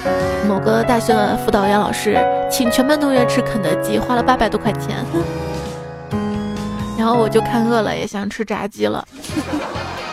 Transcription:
0.05 F#2 F#4 C#5
0.57 C#3
0.83 E5
1.10 B3 F#5
1.63 G#5
2.14 C#4 B4 F#5
2.65 D#5
3.16 C#3 C#5
3.66 E4 C#5
4.17 E2
4.65 C#3
5.14 E3
6.12 G#3
7.14 C#3 E5
7.39 G#5

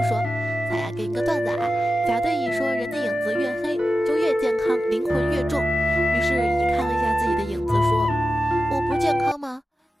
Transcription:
Already playing: A2 A4 F5
0.24 D4 E5
0.70 F4
1.14 B4 D5
1.57 A4 F5
2.03 F4
2.46 A3 E5
2.92 D4 D5
3.35 F4
3.76 A4 B4
4.21 A4
4.65 F4
5.05 D5
5.10 D2
5.51 D4 E5
5.95 F4
6.38 B4 F5
6.81 A4 A5
7.27 F4
7.67 A2 B5
8.08 D4 A5
8.51 F4
8.90 B4 G5

